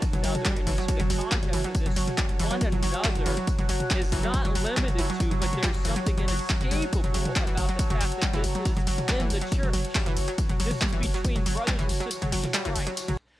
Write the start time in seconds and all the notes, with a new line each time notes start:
Already playing: F#4 C#5 A5
0.02 F#3 F#4, kick, closed hi-hat, ride, tambourine
0.13 F#1 F#3, closed hi-hat, mid tom
0.24 F#1 F#3, open hi-hat, ride, tambourine
0.35 closed hi-hat, mid tom
0.45 G3, kick, snare, clap, closed hi-hat, ride, tambourine
0.56 F#1, closed hi-hat
0.67 F#1 E3, kick, open hi-hat, ride, tambourine
0.78 F#3, closed hi-hat
0.88 kick, closed hi-hat, ride, tambourine
1.00 F#1 F#3, closed hi-hat, mid tom
1.10 F#1 F#3, open hi-hat, ride, tambourine
1.21 closed hi-hat
1.32 G3, kick, snare, clap, closed hi-hat, ride, tambourine
1.43 F#1, snare, closed hi-hat, mid tom
1.53 F#1 E3, open hi-hat, ride, tambourine
1.64 F#3, closed hi-hat
1.75 kick, closed hi-hat, ride, tambourine
1.86 F#1 F#3, closed hi-hat, mid tom
1.96 F#1 F#3, open hi-hat, ride, tambourine
2.08 snare, closed hi-hat, mid tom
2.18 G3, kick, snare, clap, closed hi-hat, ride, tambourine
2.29 F#1, closed hi-hat
2.39 F#1 E3, open hi-hat, ride, tambourine
2.51 F#3, closed hi-hat
2.61 kick, closed hi-hat, ride, tambourine
2.72 F#1 F#3, closed hi-hat, mid tom
2.83 F#1 F#3, open hi-hat, ride, tambourine
2.94 closed hi-hat
3.04 G3, kick, snare, clap, closed hi-hat, open hi-hat, ride
3.15 F#1, snare, closed hi-hat, mid tom
3.26 F#1 E3, open hi-hat, ride, tambourine
3.37 F#3, closed hi-hat
3.47 kick, closed hi-hat, ride, tambourine
3.59 F#1 F#3, closed hi-hat, mid tom
3.69 F#1 F#3, open hi-hat, ride, tambourine
3.80 closed hi-hat, mid tom
3.91 G3, kick, snare, clap, closed hi-hat, ride, tambourine
4.02 F#1, closed hi-hat
4.12 F#1 E3, kick, open hi-hat, ride, tambourine
4.23 F#3, closed hi-hat
4.34 kick, closed hi-hat, ride, tambourine
4.45 F#1 F#3, closed hi-hat, mid tom
4.55 F#1 F#3, open hi-hat, ride, tambourine
4.67 closed hi-hat
4.77 G3, kick, snare, clap, closed hi-hat, ride, tambourine
4.88 F#1, snare, closed hi-hat, mid tom
4.98 F#1 E3, open hi-hat, ride, tambourine
5.10 F#3, closed hi-hat
5.20 kick, closed hi-hat, ride, tambourine
5.31 F#1 F#3, closed hi-hat, mid tom
5.42 F#1 F#3, open hi-hat, ride, tambourine
5.53 snare, closed hi-hat, mid tom
5.63 G3, kick, snare, clap, closed hi-hat, ride, tambourine
5.75 F#1, closed hi-hat
5.85 F#1 E3, open hi-hat, ride, tambourine
5.96 F#3, closed hi-hat
6.06 kick, closed hi-hat, ride, tambourine
6.18 F#1 F#3, closed hi-hat, mid tom
6.28 F#1 F#3, open hi-hat, ride, tambourine
6.39 closed hi-hat
6.50 F#3, kick, snare, clap, closed hi-hat, open hi-hat, ride
6.61 F#1 F#4, snare, closed hi-hat, mid tom
6.71 F#1 G3, open hi-hat, ride, tambourine
6.82 closed hi-hat
6.93 kick, closed hi-hat, ride, tambourine
7.04 F#1 F#3, closed hi-hat, mid tom
7.14 F#1 F#3, open hi-hat, ride, tambourine
7.25 closed hi-hat, mid tom
7.36 G3, kick, snare, clap, closed hi-hat, ride, tambourine
7.47 F#1 E3, closed hi-hat
7.57 F#1, kick, open hi-hat, ride, tambourine
7.69 F#3, closed hi-hat
7.79 kick, closed hi-hat, ride, tambourine
7.90 F#1 F#3, closed hi-hat, mid tom
8.01 F#1 F#3, open hi-hat, ride, tambourine
8.12 closed hi-hat
8.22 G3, kick, snare, clap, closed hi-hat, ride, tambourine
8.33 F#1 E3, snare, closed hi-hat, mid tom
8.44 F#1, open hi-hat, ride, tambourine
8.55 F#3, closed hi-hat
8.65 kick, closed hi-hat, ride, tambourine
8.77 F#1 F#3, closed hi-hat, mid tom
8.87 F#1 F#3, open hi-hat, ride, tambourine
8.98 snare, closed hi-hat, mid tom
9.09 G3, kick, snare, clap, closed hi-hat, ride, tambourine
9.20 F#1 E3, closed hi-hat
9.30 F#1, open hi-hat, ride, tambourine
9.41 F#3, closed hi-hat
9.52 kick, closed hi-hat, ride, tambourine
9.63 F#1 F#3, closed hi-hat, mid tom
9.73 F#1 F#3, open hi-hat, ride, tambourine
9.85 closed hi-hat
9.95 G3, kick, snare, clap, closed hi-hat, open hi-hat, ride
10.06 F#1 E3, snare, closed hi-hat, mid tom
10.17 F#1, open hi-hat, ride, tambourine
10.28 F#3, closed hi-hat
10.38 kick, closed hi-hat, ride, tambourine
10.49 F#1 F#3, closed hi-hat, mid tom
10.60 F#1 F#3, open hi-hat, ride, tambourine
10.71 closed hi-hat, mid tom
10.81 G3, kick, snare, clap, closed hi-hat, ride, tambourine
10.93 F#1 E3, closed hi-hat
11.03 F#1, kick, open hi-hat, ride, tambourine
11.14 F#3, closed hi-hat
11.24 kick, closed hi-hat, ride, tambourine
11.36 F#1 F#3, closed hi-hat, mid tom
11.46 F#1 F#3, open hi-hat, ride, tambourine
11.57 closed hi-hat
11.68 G3, kick, snare, clap, closed hi-hat, ride, tambourine
11.79 F#1 E3, snare, closed hi-hat, mid tom
11.89 F#1, open hi-hat, ride, tambourine
12.00 F#3, closed hi-hat
12.11 closed hi-hat, ride, tambourine
12.22 F#1 F#3, closed hi-hat, mid tom
12.32 F#1 F#3, open hi-hat, ride, tambourine
12.44 snare, closed hi-hat, mid tom
12.54 G3, snare, clap, closed hi-hat, ride, tambourine
12.65 F#1 E3, closed hi-hat
12.75 F#1, open hi-hat, ride, tambourine
12.87 F#3, closed hi-hat
12.97 closed hi-hat, ride, tambourine
13.08 F#1 F#3, closed hi-hat, mid tom